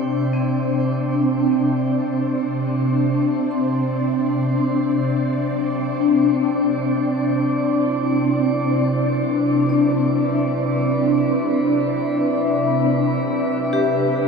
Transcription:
Already playing: ambient pad C3 C4 D4 C5 E5
0.33 vibraphone C4
3.51 vibraphone C6
5.48 vibraphone F#3
6.24 ambient pad C3
7.84 vibraphone E4
8.07 ambient pad B4
8.44 ambient pad E5
9.60 vibraphone D4
9.69 vibraphone D5
13.73 vibraphone G4

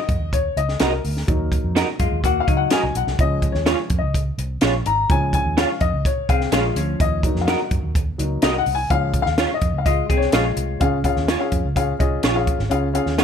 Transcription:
Already playing: upright piano D#5
0.09 fingered electric bass F#2, kick, closed hi-hat
0.21 fingered electric bass D#2
0.33 upright piano C#5, kick, closed hi-hat
0.57 fingered electric bass C#2, upright piano D#5, closed hi-hat
0.69 snare
0.80 fingered electric bass C2, clean electric guitar D#4 F#4 A#4 D#5, upright piano A#4, snare, closed hi-hat
1.04 fingered electric bass D2, open hi-hat
1.17 snare
1.28 fingered electric bass D#2, upright piano F#3 A#3 D#4, kick, closed hi-hat
1.52 kick, closed hi-hat
1.64 fingered electric bass F2
1.75 clean electric guitar D#4 F#4 A#4 D#5, snare, closed hi-hat
2.00 fingered electric bass F#2, hollow-body jazz guitar G#3 F4, kick, closed hi-hat
2.12 fingered electric bass D#2
2.24 hollow-body jazz guitar A#3 F#4, upright piano F#5, kick, closed hi-hat
2.40 upright piano F5
2.47 fingered electric bass C#2, hollow-body jazz guitar F#3 D#4, kick, closed hi-hat
2.57 upright piano F#5
2.71 clean electric guitar D#4 F#4 A#4 D#5, upright piano G#5, snare, closed hi-hat
2.83 fingered electric bass C2
2.95 fingered electric bass B1, upright piano F#5, closed hi-hat
3.07 fingered electric bass C2, snare
3.19 fingered electric bass C#2, upright piano F3 G#3 C#4 D#5, kick, closed hi-hat
3.42 kick, closed hi-hat
3.52 fingered electric bass D#2, upright piano C#5, snare
3.66 clean electric guitar C#4 F4 G#4 C#5, snare, closed hi-hat
3.90 fingered electric bass F2, kick, closed hi-hat
3.99 fingered electric bass C#2, upright piano D#5
4.14 kick, closed hi-hat
4.38 fingered electric bass C2, closed hi-hat
4.61 fingered electric bass A#1, clean electric guitar C#4 F4 G#4 C#5, snare, closed hi-hat
4.86 fingered electric bass G#1, upright piano A#5, closed hi-hat
5.10 fingered electric bass C#2, upright piano F3 G#3 C#4 G#5, kick, closed hi-hat
5.33 upright piano G#5, kick, closed hi-hat
5.45 fingered electric bass D#2
5.57 clean electric guitar C#4 F4 G#4 C#5, upright piano F5, snare, closed hi-hat
5.81 fingered electric bass F2, upright piano D#5, kick, closed hi-hat
5.94 fingered electric bass C#2
6.05 upright piano C#5, kick, closed hi-hat
6.18 muted fingered electric bass stroke
6.29 fingered electric bass C2, hollow-body jazz guitar C4 G#4, upright piano F5, kick, closed hi-hat
6.41 snare
6.52 fingered electric bass A#1, hollow-body jazz guitar G#3 F4, clean electric guitar C#4 F4 G#4 C#5, snare, closed hi-hat
6.75 fingered electric bass D2, hollow-body jazz guitar F3 C#4, closed hi-hat
7.00 fingered electric bass D#2, upright piano D#5, kick, closed hi-hat
7.23 upright piano F#3 A#3 D#4, kick, closed hi-hat
7.35 fingered electric bass F2, snare
7.41 upright piano F5
7.47 clean electric guitar D#4 F#4 A#4 D#5, upright piano F#5, snare, closed hi-hat
7.71 fingered electric bass F#2, kick, closed hi-hat
7.83 fingered electric bass D#2
7.95 kick, closed hi-hat
8.18 fingered electric bass C#2, upright piano F#3 A#3 D#4, closed hi-hat
8.42 fingered electric bass C2, clean electric guitar D#4 F#4 A#4 D#5, upright piano D#5, snare, closed hi-hat
8.58 upright piano F#5
8.66 fingered electric bass C2, open hi-hat
8.75 upright piano G#5
8.90 fingered electric bass C#2, upright piano F3 G#3 C#4 F5, kick, closed hi-hat
9.14 kick, closed hi-hat
9.22 fingered electric bass D#2, upright piano F5, snare
9.38 clean electric guitar C#4 F4 G#4 C#5, snare, closed hi-hat
9.54 upright piano D#5
9.61 fingered electric bass F2, kick, closed hi-hat
9.73 fingered electric bass C#2
9.78 upright piano F5
9.86 hollow-body jazz guitar G#3 F4, upright piano D#5, kick, closed hi-hat
10.09 fingered electric bass C2, hollow-body jazz guitar C4 G#4, kick, closed hi-hat
10.17 upright piano C#5
10.21 snare
10.32 fingered electric bass A#1, hollow-body jazz guitar G#3 F4, clean electric guitar C#4 F4 G#4 C#5, snare, closed hi-hat
10.57 fingered electric bass C2, closed hi-hat
10.80 fingered electric bass C#2, upright piano C#3 C#4 F4 G#4 F5, kick, closed hi-hat
11.04 upright piano C#4 F4 G#4 F5, kick, closed hi-hat
11.16 fingered electric bass D#2, snare
11.28 clean electric guitar C#4 F4 G#4 C#5, snare, closed hi-hat
11.39 upright piano C#4 F4 G#4 F5
11.52 fingered electric bass F2, kick, closed hi-hat
11.64 fingered electric bass C#2
11.76 upright piano C#4 F4 G#4 F5, kick, closed hi-hat
11.99 fingered electric bass C2, upright piano C#4 F4 G#4 D#5, kick, closed hi-hat
12.23 fingered electric bass A#1, clean electric guitar C#4 F4 G#4 C#5, snare, closed hi-hat
12.35 upright piano C#4 F4 G#4 F5
12.47 kick, closed hi-hat
12.59 fingered electric bass G#1, snare
12.69 fingered electric bass C#2, upright piano C#3 C#4 F4 G#4 F5, closed hi-hat
12.94 upright piano C#4 F4 G#4 F5, closed hi-hat
13.06 fingered electric bass D#2, snare
13.18 clean electric guitar C#4 F4 G#4 C#5, snare, closed hi-hat

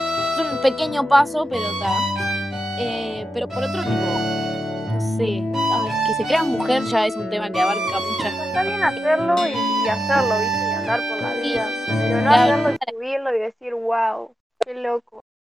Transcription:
Already playing: steel-string acoustic guitar E2, fiddle E5
0.18 steel-string acoustic guitar G4
0.51 steel-string acoustic guitar B3
0.84 steel-string acoustic guitar D2
1.18 steel-string acoustic guitar E2
1.51 steel-string acoustic guitar F#2, fiddle C#6
1.85 steel-string acoustic guitar G2, fiddle B5
2.17 steel-string acoustic guitar G4, fiddle G5
2.52 steel-string acoustic guitar D4, fiddle F#5
2.85 steel-string acoustic guitar E2
3.18 steel-string acoustic guitar F#2
3.51 steel-string acoustic guitar G2, fiddle E5
3.83 steel-string acoustic guitar A2 D3 F#3 A3, fiddle F#5
3.88 steel-string acoustic guitar F#4
4.21 steel-string acoustic guitar F#4
4.54 steel-string acoustic guitar A3
4.87 steel-string acoustic guitar A2
5.20 steel-string acoustic guitar E4
5.53 steel-string acoustic guitar C#4, fiddle B5
5.86 steel-string acoustic guitar D2, fiddle A5
6.18 steel-string acoustic guitar D4
6.24 fiddle F#5
6.35 steel-string acoustic guitar E4
6.53 steel-string acoustic guitar A3
6.59 fiddle E5
6.86 muted steel-string acoustic guitar stroke
7.19 steel-string acoustic guitar F#3
7.54 steel-string acoustic guitar E4, fiddle D6
7.85 steel-string acoustic guitar F#2, fiddle C#6
8.19 steel-string acoustic guitar C#4, fiddle A5
8.53 steel-string acoustic guitar C#4, fiddle G5
8.86 muted steel-string acoustic guitar stroke
9.19 steel-string acoustic guitar F#3
9.37 steel-string acoustic guitar A3
9.54 steel-string acoustic guitar C#4, fiddle B5
9.85 steel-string acoustic guitar G2, fiddle A5
10.20 steel-string acoustic guitar G4
10.53 steel-string acoustic guitar D4
10.87 fiddle G5, muted steel-string acoustic guitar stroke
11.20 steel-string acoustic guitar B3
11.55 steel-string acoustic guitar G4
11.88 steel-string acoustic guitar A2 D3 A3 D4 E4
12.20 steel-string acoustic guitar D4
12.37 steel-string acoustic guitar E4
12.54 steel-string acoustic guitar D4

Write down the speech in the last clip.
Es un pequeño paso, pero está. Eh, pero por otro, tipo, no sé, ay, que se crea mujer ya es un tema que abarca muchas O sea, está bien hacerlo y, y hacerlo, ¿viste? Y andar por la vida. Pero no Claro, hacerlo y subirlo y decir, wow, qué loco.